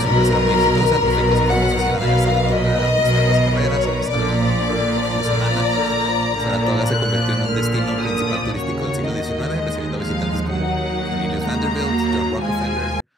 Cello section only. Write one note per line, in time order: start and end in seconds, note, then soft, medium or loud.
0.05 0.90 B2 medium
1.02 1.89 B2 medium
1.99 2.91 B2 medium
3.03 3.99 B2 medium
4.13 5.09 A#2 medium
5.22 6.21 A#2 medium
6.35 7.34 A#2 medium
7.47 8.43 A#2 medium
8.56 9.01 C#3 medium
9.05 10.02 D#3 medium
10.02 10.50 F3 medium
10.50 11.45 F#3 medium
11.46 12.41 A#3 medium
12.41 13.00 G#3 medium